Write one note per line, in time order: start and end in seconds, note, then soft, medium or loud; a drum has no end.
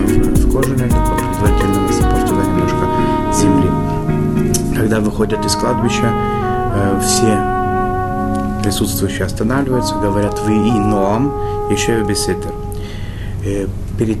0.00 2.52 B2 medium
0.00 2.52 F#4 medium
0.00 0.10 G#4 loud
0.07 0.63 A#3 medium
0.07 0.63 B3 medium
0.07 0.63 C#4 medium
0.07 4.72 D#4 medium
0.07 0.63 D#4 medium
0.07 0.64 F#4 loud
0.07 2.53 A#4 medium
0.07 shaker medium
0.23 shaker soft
0.35 kick loud
0.35 shaker medium
0.51 shaker medium
0.63 cross-stick medium
0.63 shaker medium
0.77 1.10 A#3 medium
0.77 1.10 B3 medium
0.77 1.11 C#4 medium
0.77 1.11 D#4 medium
0.77 1.11 F#4 medium
0.77 shaker medium
0.90 1.48 D#4 medium
0.90 kick medium
0.90 shaker medium
1.05 shaker medium
1.17 1.73 A#3 medium
1.17 1.73 B3 medium
1.17 1.73 C#4 medium
1.17 1.73 D#4 medium
1.17 1.74 F#4 medium
1.17 cross-stick medium
1.17 shaker medium
1.33 shaker medium
1.46 2.01 G#4 loud
1.46 kick loud
1.46 shaker medium
1.60 cross-stick medium
1.60 shaker soft
1.73 shaker medium
1.88 2.09 A#3 medium
1.88 2.10 B3 medium
1.88 2.10 C#4 medium
1.88 2.10 D#4 medium
1.88 2.10 F#4 medium
1.88 shaker medium
2.01 2.31 F#4 loud
2.01 kick loud
2.01 shaker medium
2.15 2.48 A#3 medium
2.15 2.48 B3 medium
2.15 2.48 C#4 medium
2.15 2.49 D#4 medium
2.15 2.49 F#4 medium
2.15 shaker medium
2.28 4.49 D#4 medium
2.28 shaker medium
2.44 shaker soft
2.55 4.74 C#3 medium
2.55 2.89 D#3 medium
2.55 4.74 F#3 medium
2.55 2.89 G#3 medium
2.55 8.85 G#3 medium
2.55 2.89 A#3 medium
2.55 2.89 C#4 medium
2.55 2.90 F4 medium
2.55 2.90 F#4 medium
2.55 4.74 F5 medium
2.98 3.30 D#3 medium
2.98 3.31 G#3 medium
2.98 3.31 A#3 medium
2.98 3.31 C#4 medium
2.98 3.31 F4 medium
2.98 3.31 G#4 loud
3.38 3.93 D#3 medium
3.38 3.93 G#3 medium
3.38 3.93 A#3 medium
3.38 3.94 C#4 medium
3.38 3.94 F4 medium
3.38 3.94 G#4 medium
4.08 4.30 D#3 medium
4.08 4.30 G#3 medium
4.08 4.30 A#3 medium
4.08 4.30 C#4 medium
4.08 4.30 F4 medium
4.08 4.31 F#4 medium
4.35 4.68 D#3 medium
4.35 4.68 G#3 medium
4.35 4.68 A#3 medium
4.35 4.69 C#4 medium
4.35 4.69 F4 medium
4.35 4.69 F#4 medium
4.76 9.12 B2 medium
4.76 6.67 A#3 medium
4.76 9.12 F#4 medium
5.32 5.88 D#4 medium
5.87 6.44 G#4 loud
6.42 6.69 F#4 loud
6.69 8.86 C#4 medium
6.69 8.85 F#4 medium
9.72 10.29 D#4 medium
10.27 10.71 G#4 loud
10.70 11.09 F#4 loud
11.10 12.98 G#4 loud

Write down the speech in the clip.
в, в кожаной, только предварительно насыпав туда немножко земли. Когда выходят из кладбища, все присутствующие останавливаются, говорят «Вы и Ноам, еще и Беситер». Э, перед